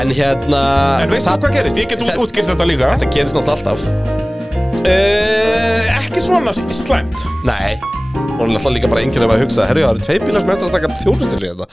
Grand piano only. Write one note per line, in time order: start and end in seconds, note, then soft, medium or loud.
0.30 0.73 F4 medium
0.30 0.74 A#4 medium
0.30 0.74 C#5 medium
0.30 0.73 F5 medium
0.78 0.95 D#4 medium
0.78 0.96 G#4 medium
0.78 0.98 A#4 medium
0.78 0.98 D#5 medium
0.96 1.08 F3 medium
0.96 1.09 A#3 medium
0.96 0.99 D#4 medium
0.96 1.10 G#4 medium
1.01 1.09 D#4 medium
1.01 1.43 A#4 medium
1.01 1.43 D#5 medium
1.09 1.29 F3 medium
1.09 1.29 A#3 medium
1.09 1.29 D#4 medium
1.09 1.30 G#4 medium
1.48 1.78 F4 medium
1.48 1.79 A#4 medium
1.48 1.78 C#5 medium
1.48 1.79 F5 medium
1.65 1.77 F3 medium
1.65 1.77 A#3 medium
1.65 1.77 D#4 medium
1.65 1.78 G#4 medium
1.82 2.32 F4 medium
1.82 2.32 A#4 medium
1.82 2.32 C#5 medium
1.82 2.32 F5 medium
2.36 2.48 D#4 medium
2.36 2.48 G#4 medium
2.36 2.48 A#4 medium
2.36 2.48 D#5 medium
2.50 3.01 D#4 medium
2.50 3.00 G#4 medium
2.50 3.00 A#4 medium
2.50 3.00 D#5 medium
3.02 3.47 D#3 medium
3.02 3.47 G#3 medium
3.02 3.47 D4 medium
3.02 3.35 F4 medium
3.02 3.47 G4 medium
3.02 3.35 A#4 medium
3.02 3.35 C5 medium
3.02 3.35 F5 medium
3.38 3.82 F4 medium
3.38 3.82 A#4 medium
3.38 3.81 C5 medium
3.38 3.82 F5 medium
3.70 3.82 D#3 medium
3.70 3.82 G#3 medium
3.70 3.83 D4 medium
3.70 3.83 G4 medium
3.85 4.05 D#4 medium
3.85 4.06 A#4 medium
3.85 4.05 C5 medium
3.85 4.05 D#5 medium
4.07 4.50 D#4 medium
4.07 4.50 A#4 medium
4.07 4.50 C5 medium
4.07 4.50 D#5 medium
4.54 4.86 F4 medium
4.54 4.85 A#4 medium
4.54 4.85 C5 medium
4.54 4.85 F5 medium
4.72 4.84 F3 medium
4.72 4.85 A#3 medium
4.72 4.85 D#4 medium
4.72 4.85 G#4 medium
4.89 5.40 F4 medium
4.89 5.40 A#4 medium
4.89 5.39 C5 medium
4.89 5.39 F5 medium
5.44 5.56 D#4 medium
5.44 5.56 A#4 medium
5.44 5.56 C5 medium
5.44 5.55 D#5 medium
5.57 6.07 D#4 medium
5.57 6.07 A#4 medium
5.57 6.08 C5 medium
6.11 6.43 F4 medium
6.11 6.43 A#4 medium
6.11 6.43 C5 medium
6.11 6.42 F5 medium
6.23 6.42 F3 medium
6.23 6.42 A#3 medium
6.23 6.42 D#4 medium
6.23 6.42 G#4 medium
6.56 7.08 F3 medium
6.56 7.08 A#3 medium
6.56 7.08 D#4 medium
6.56 7.08 G4 medium
7.15 7.26 C6 medium
7.26 7.46 C#6 loud
7.49 7.61 F5 medium
7.62 7.82 G#5 medium
7.82 7.94 C#6 loud
7.96 8.15 C6 medium
8.14 8.59 D#3 medium
8.14 8.59 G#3 medium
8.14 8.60 C#4 medium
8.14 8.60 G4 medium
8.14 8.28 A#5 medium
8.31 8.50 G#5 medium
8.50 8.62 G5 medium
8.65 8.84 F5 medium
8.84 9.16 F3 medium
8.84 9.15 A#3 medium
8.84 9.16 D#4 medium
8.84 9.16 G#4 medium
8.84 8.97 D#5 medium
9.00 9.19 C#5 medium
9.17 9.62 G3 medium
9.17 9.62 C4 medium
9.17 9.62 F4 medium
9.17 9.63 A#4 medium
9.17 9.50 F5 medium
10.01 10.20 C#5 medium
10.19 10.64 F3 medium
10.19 10.64 A#3 medium
10.19 10.65 D#4 medium
10.19 10.65 G#4 medium
10.19 10.33 D#5 medium
10.34 10.54 F5 loud
10.55 10.67 C#5 loud
10.69 10.89 D#5 medium
10.90 11.27 G5 loud
11.22 11.38 G3 medium
11.22 11.38 C4 medium
11.22 11.38 F4 medium
11.22 11.38 A#4 medium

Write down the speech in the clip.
En hérna En veistu það- hvað gerist? Ég get út, það- útskýrt þetta líka. Þetta gerist náttúrulega alltaf. Uh, Ekki svona slæmt. Nei Og alltaf líka bara ef að hugsa Herri, það eru tvei bílar sem eftir að taka þjónustili þetta.